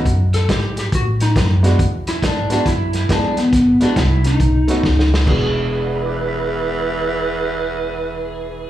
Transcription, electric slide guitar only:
X:1
M:4/4
L:1/8
Q:"Swing" 1/4=138
K:Emix
V:1 name="Electric slide guitar"
z A =G G F ^D z2 | z E D D E2 D B,- | B, D E ^D4 z | G8- |
G8 |]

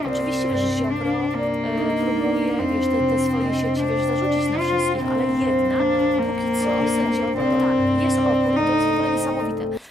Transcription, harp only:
X:1
M:6/8
L:1/8
Q:3/8=49
K:Cm
V:1 name="Harp"
[C,,G] G,, C D E D | F,, C, A, C D C | B,,, F,, B, C D C | C,, G,, G, =A, C A, |]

